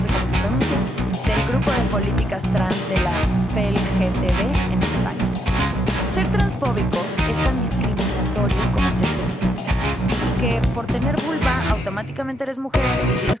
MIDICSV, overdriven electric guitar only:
0, 0, Header, 1, 3, 480
1, 0, Start_track
1, 0, Key_signature, 5, "major"
1, 0, Tempo, 527704
1, 77, Time_signature, 4, 2, 24, 8
1, 12131, End_track
2, 0, Start_track
2, 0, Title_t, "Overdriven electric guitar"
2, 0, Program_c, 0, 29
2, 69, Note_on_c, 0, 47, 88
2, 76, Note_on_c, 0, 54, 90
2, 185, Note_off_c, 0, 47, 0
2, 188, Note_off_c, 0, 54, 0
2, 204, Note_on_c, 0, 47, 58
2, 206, Note_on_c, 0, 54, 72
2, 293, Note_off_c, 0, 54, 0
2, 300, Note_off_c, 0, 47, 0
2, 304, Note_on_c, 0, 54, 80
2, 315, Note_on_c, 0, 61, 87
2, 416, Note_off_c, 0, 54, 0
2, 420, Note_on_c, 0, 47, 62
2, 423, Note_off_c, 0, 61, 0
2, 427, Note_on_c, 0, 54, 69
2, 546, Note_off_c, 0, 47, 0
2, 550, Note_off_c, 0, 54, 0
2, 551, Note_on_c, 0, 51, 86
2, 559, Note_on_c, 0, 58, 90
2, 656, Note_off_c, 0, 51, 0
2, 660, Note_on_c, 0, 47, 64
2, 663, Note_off_c, 0, 58, 0
2, 667, Note_on_c, 0, 54, 60
2, 774, Note_off_c, 0, 47, 0
2, 789, Note_off_c, 0, 54, 0
2, 891, Note_on_c, 0, 47, 64
2, 893, Note_on_c, 0, 54, 66
2, 992, Note_off_c, 0, 47, 0
2, 1021, Note_off_c, 0, 54, 0
2, 1128, Note_on_c, 0, 47, 70
2, 1135, Note_on_c, 0, 54, 90
2, 1240, Note_off_c, 0, 47, 0
2, 1244, Note_on_c, 0, 49, 87
2, 1248, Note_off_c, 0, 54, 0
2, 1252, Note_on_c, 0, 56, 97
2, 1368, Note_off_c, 0, 49, 0
2, 1372, Note_off_c, 0, 56, 0
2, 1376, Note_on_c, 0, 47, 52
2, 1376, Note_on_c, 0, 54, 59
2, 1466, Note_off_c, 0, 47, 0
2, 1472, Note_off_c, 0, 54, 0
2, 1477, Note_on_c, 0, 47, 80
2, 1483, Note_on_c, 0, 54, 81
2, 1600, Note_off_c, 0, 47, 0
2, 1603, Note_off_c, 0, 54, 0
2, 1611, Note_on_c, 0, 47, 59
2, 1614, Note_on_c, 0, 54, 66
2, 1720, Note_off_c, 0, 47, 0
2, 1724, Note_off_c, 0, 54, 0
2, 1731, Note_on_c, 0, 47, 51
2, 1735, Note_on_c, 0, 54, 66
2, 1840, Note_off_c, 0, 54, 0
2, 1842, Note_off_c, 0, 47, 0
2, 1851, Note_on_c, 0, 54, 67
2, 1853, Note_on_c, 0, 47, 61
2, 2049, Note_off_c, 0, 54, 0
2, 2050, Note_off_c, 0, 47, 0
2, 2223, Note_on_c, 0, 47, 59
2, 2224, Note_on_c, 0, 54, 72
2, 2326, Note_off_c, 0, 47, 0
2, 2332, Note_off_c, 0, 54, 0
2, 2337, Note_on_c, 0, 47, 52
2, 2343, Note_on_c, 0, 54, 70
2, 2451, Note_off_c, 0, 47, 0
2, 2463, Note_off_c, 0, 54, 0
2, 2693, Note_on_c, 0, 51, 94
2, 2700, Note_on_c, 0, 58, 87
2, 2703, Note_on_c, 0, 63, 93
2, 2930, Note_off_c, 0, 51, 0
2, 2934, Note_off_c, 0, 58, 0
2, 2935, Note_off_c, 0, 63, 0
2, 2948, Note_on_c, 0, 47, 61
2, 2948, Note_on_c, 0, 54, 66
2, 3137, Note_off_c, 0, 47, 0
2, 3137, Note_off_c, 0, 54, 0
2, 3175, Note_on_c, 0, 47, 58
2, 3178, Note_on_c, 0, 54, 64
2, 3298, Note_off_c, 0, 47, 0
2, 3300, Note_off_c, 0, 54, 0
2, 3309, Note_on_c, 0, 47, 57
2, 3312, Note_on_c, 0, 54, 64
2, 3411, Note_off_c, 0, 47, 0
2, 3414, Note_off_c, 0, 54, 0
2, 3422, Note_on_c, 0, 47, 58
2, 3425, Note_on_c, 0, 54, 64
2, 3526, Note_off_c, 0, 47, 0
2, 3526, Note_off_c, 0, 54, 0
2, 3537, Note_on_c, 0, 47, 56
2, 3537, Note_on_c, 0, 54, 63
2, 3731, Note_off_c, 0, 47, 0
2, 3731, Note_off_c, 0, 54, 0
2, 3772, Note_on_c, 0, 47, 59
2, 3775, Note_on_c, 0, 54, 57
2, 3886, Note_off_c, 0, 47, 0
2, 3894, Note_off_c, 0, 54, 0
2, 3897, Note_on_c, 0, 47, 89
2, 3905, Note_on_c, 0, 54, 96
2, 3999, Note_off_c, 0, 47, 0
2, 4003, Note_off_c, 0, 54, 0
2, 4010, Note_on_c, 0, 47, 67
2, 4014, Note_on_c, 0, 54, 61
2, 4115, Note_off_c, 0, 54, 0
2, 4122, Note_off_c, 0, 47, 0
2, 4126, Note_on_c, 0, 54, 81
2, 4137, Note_on_c, 0, 61, 84
2, 4241, Note_off_c, 0, 54, 0
2, 4247, Note_on_c, 0, 47, 55
2, 4248, Note_off_c, 0, 61, 0
2, 4252, Note_on_c, 0, 54, 60
2, 4372, Note_off_c, 0, 47, 0
2, 4376, Note_on_c, 0, 51, 90
2, 4377, Note_off_c, 0, 54, 0
2, 4385, Note_on_c, 0, 58, 85
2, 4491, Note_off_c, 0, 51, 0
2, 4494, Note_on_c, 0, 47, 65
2, 4496, Note_off_c, 0, 58, 0
2, 4503, Note_on_c, 0, 54, 57
2, 4608, Note_off_c, 0, 47, 0
2, 4622, Note_off_c, 0, 54, 0
2, 4727, Note_on_c, 0, 47, 63
2, 4734, Note_on_c, 0, 54, 74
2, 4838, Note_off_c, 0, 47, 0
2, 4857, Note_off_c, 0, 54, 0
2, 4968, Note_on_c, 0, 47, 76
2, 4978, Note_on_c, 0, 54, 96
2, 5078, Note_off_c, 0, 47, 0
2, 5081, Note_on_c, 0, 49, 79
2, 5086, Note_off_c, 0, 54, 0
2, 5089, Note_on_c, 0, 56, 93
2, 5200, Note_off_c, 0, 49, 0
2, 5204, Note_on_c, 0, 47, 58
2, 5207, Note_off_c, 0, 56, 0
2, 5211, Note_on_c, 0, 54, 56
2, 5326, Note_off_c, 0, 47, 0
2, 5328, Note_off_c, 0, 54, 0
2, 5337, Note_on_c, 0, 47, 90
2, 5339, Note_on_c, 0, 54, 77
2, 5444, Note_off_c, 0, 47, 0
2, 5447, Note_off_c, 0, 54, 0
2, 5455, Note_on_c, 0, 47, 51
2, 5458, Note_on_c, 0, 54, 64
2, 5560, Note_off_c, 0, 47, 0
2, 5566, Note_off_c, 0, 54, 0
2, 5571, Note_on_c, 0, 47, 58
2, 5577, Note_on_c, 0, 54, 64
2, 5674, Note_off_c, 0, 54, 0
2, 5675, Note_off_c, 0, 47, 0
2, 5685, Note_on_c, 0, 54, 64
2, 5686, Note_on_c, 0, 47, 63
2, 5885, Note_off_c, 0, 54, 0
2, 5886, Note_off_c, 0, 47, 0
2, 6049, Note_on_c, 0, 47, 63
2, 6052, Note_on_c, 0, 54, 71
2, 6146, Note_off_c, 0, 47, 0
2, 6154, Note_off_c, 0, 54, 0
2, 6157, Note_on_c, 0, 47, 61
2, 6165, Note_on_c, 0, 54, 56
2, 6277, Note_off_c, 0, 47, 0
2, 6294, Note_off_c, 0, 54, 0
2, 6533, Note_on_c, 0, 51, 84
2, 6535, Note_on_c, 0, 58, 90
2, 6535, Note_on_c, 0, 63, 100
2, 6771, Note_off_c, 0, 51, 0
2, 6772, Note_off_c, 0, 58, 0
2, 6772, Note_off_c, 0, 63, 0
2, 6774, Note_on_c, 0, 47, 59
2, 6776, Note_on_c, 0, 54, 69
2, 6971, Note_off_c, 0, 47, 0
2, 6972, Note_off_c, 0, 54, 0
2, 7015, Note_on_c, 0, 47, 60
2, 7017, Note_on_c, 0, 54, 63
2, 7118, Note_off_c, 0, 47, 0
2, 7122, Note_off_c, 0, 54, 0
2, 7129, Note_on_c, 0, 47, 51
2, 7133, Note_on_c, 0, 54, 59
2, 7241, Note_off_c, 0, 47, 0
2, 7241, Note_off_c, 0, 54, 0
2, 7252, Note_on_c, 0, 47, 61
2, 7252, Note_on_c, 0, 54, 68
2, 7350, Note_off_c, 0, 47, 0
2, 7354, Note_off_c, 0, 54, 0
2, 7361, Note_on_c, 0, 47, 60
2, 7365, Note_on_c, 0, 54, 59
2, 7565, Note_off_c, 0, 47, 0
2, 7567, Note_off_c, 0, 54, 0
2, 7601, Note_on_c, 0, 47, 59
2, 7604, Note_on_c, 0, 54, 63
2, 7714, Note_off_c, 0, 47, 0
2, 7723, Note_off_c, 0, 54, 0
2, 7725, Note_on_c, 0, 47, 82
2, 7734, Note_on_c, 0, 54, 98
2, 7848, Note_off_c, 0, 47, 0
2, 7852, Note_off_c, 0, 54, 0
2, 7859, Note_on_c, 0, 47, 62
2, 7863, Note_on_c, 0, 54, 68
2, 7972, Note_off_c, 0, 54, 0
2, 7979, Note_off_c, 0, 47, 0
2, 7983, Note_on_c, 0, 54, 74
2, 7988, Note_on_c, 0, 61, 97
2, 8088, Note_off_c, 0, 54, 0
2, 8095, Note_off_c, 0, 61, 0
2, 8099, Note_on_c, 0, 54, 65
2, 8101, Note_on_c, 0, 47, 60
2, 8221, Note_off_c, 0, 47, 0
2, 8223, Note_off_c, 0, 54, 0
2, 8224, Note_on_c, 0, 51, 84
2, 8229, Note_on_c, 0, 58, 91
2, 8329, Note_off_c, 0, 51, 0
2, 8331, Note_off_c, 0, 58, 0
2, 8332, Note_on_c, 0, 47, 64
2, 8335, Note_on_c, 0, 54, 60
2, 8449, Note_off_c, 0, 47, 0
2, 8461, Note_off_c, 0, 54, 0
2, 8571, Note_on_c, 0, 47, 67
2, 8578, Note_on_c, 0, 54, 72
2, 8689, Note_off_c, 0, 47, 0
2, 8703, Note_off_c, 0, 54, 0
2, 8816, Note_on_c, 0, 47, 88
2, 8824, Note_on_c, 0, 54, 86
2, 8934, Note_off_c, 0, 47, 0
2, 8939, Note_off_c, 0, 54, 0
2, 8941, Note_on_c, 0, 49, 94
2, 8950, Note_on_c, 0, 56, 82
2, 9057, Note_off_c, 0, 49, 0
2, 9062, Note_off_c, 0, 56, 0
2, 9063, Note_on_c, 0, 47, 59
2, 9068, Note_on_c, 0, 54, 60
2, 9169, Note_off_c, 0, 47, 0
2, 9176, Note_off_c, 0, 54, 0
2, 9180, Note_on_c, 0, 47, 88
2, 9187, Note_on_c, 0, 54, 92
2, 9293, Note_off_c, 0, 47, 0
2, 9297, Note_off_c, 0, 54, 0
2, 9304, Note_on_c, 0, 47, 55
2, 9308, Note_on_c, 0, 54, 62
2, 9410, Note_off_c, 0, 47, 0
2, 9417, Note_off_c, 0, 54, 0
2, 9421, Note_on_c, 0, 47, 59
2, 9428, Note_on_c, 0, 54, 62
2, 9543, Note_off_c, 0, 47, 0
2, 9548, Note_off_c, 0, 54, 0
2, 9554, Note_on_c, 0, 47, 60
2, 9561, Note_on_c, 0, 54, 72
2, 9744, Note_off_c, 0, 47, 0
2, 9747, Note_off_c, 0, 54, 0
2, 9905, Note_on_c, 0, 47, 53
2, 9916, Note_on_c, 0, 54, 66
2, 10013, Note_off_c, 0, 47, 0
2, 10014, Note_off_c, 0, 54, 0
2, 10024, Note_on_c, 0, 47, 64
2, 10025, Note_on_c, 0, 54, 59
2, 10142, Note_off_c, 0, 47, 0
2, 10148, Note_off_c, 0, 54, 0
2, 10384, Note_on_c, 0, 52, 84
2, 10395, Note_on_c, 0, 59, 89
2, 10396, Note_on_c, 0, 64, 97
2, 10621, Note_off_c, 0, 52, 0
2, 10626, Note_off_c, 0, 59, 0
2, 10627, Note_off_c, 0, 64, 0
2, 11590, Note_on_c, 0, 47, 91
2, 11592, Note_on_c, 0, 54, 93
2, 11600, Note_on_c, 0, 59, 102
2, 11825, Note_off_c, 0, 47, 0
2, 11826, Note_off_c, 0, 54, 0
2, 11830, Note_off_c, 0, 59, 0
2, 11838, Note_on_c, 0, 47, 60
2, 11839, Note_on_c, 0, 54, 73
2, 11949, Note_off_c, 0, 47, 0
2, 11957, Note_off_c, 0, 54, 0
2, 12085, Note_on_c, 0, 47, 67
2, 12091, Note_on_c, 0, 54, 74
2, 12131, Note_off_c, 0, 47, 0
2, 12131, Note_off_c, 0, 54, 0
2, 12131, End_track
3, 0, Start_track
3, 0, Title_t, "Muted overdriven electric guitar strokes"
3, 785, Note_on_c, 9, 29, 58
3, 876, Note_off_c, 9, 29, 0
3, 1003, Note_on_c, 9, 29, 58
3, 1094, Note_off_c, 9, 29, 0
3, 2097, Note_on_c, 9, 29, 52
3, 2188, Note_off_c, 9, 29, 0
3, 2462, Note_on_c, 9, 29, 62
3, 2553, Note_off_c, 9, 29, 0
3, 4619, Note_on_c, 9, 29, 62
3, 4710, Note_off_c, 9, 29, 0
3, 4849, Note_on_c, 9, 29, 54
3, 4940, Note_off_c, 9, 29, 0
3, 5932, Note_on_c, 9, 29, 54
3, 6023, Note_off_c, 9, 29, 0
3, 6288, Note_on_c, 9, 29, 57
3, 6379, Note_off_c, 9, 29, 0
3, 8460, Note_on_c, 9, 29, 56
3, 8551, Note_off_c, 9, 29, 0
3, 8700, Note_on_c, 9, 29, 53
3, 8790, Note_off_c, 9, 29, 0
3, 9781, Note_on_c, 9, 29, 58
3, 9872, Note_off_c, 9, 29, 0
3, 10153, Note_on_c, 9, 29, 57
3, 10244, Note_off_c, 9, 29, 0
3, 11960, Note_on_c, 9, 29, 54
3, 12051, Note_off_c, 9, 29, 0
3, 12131, End_track
0, 0, End_of_file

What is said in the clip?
sé cómo se pronuncia, del grupo de políticas trans de la FELGTB en España. Ser transfóbico es tan discriminatorio como ser sexista. Y que por tener vulva automáticamente eres mujer y tienes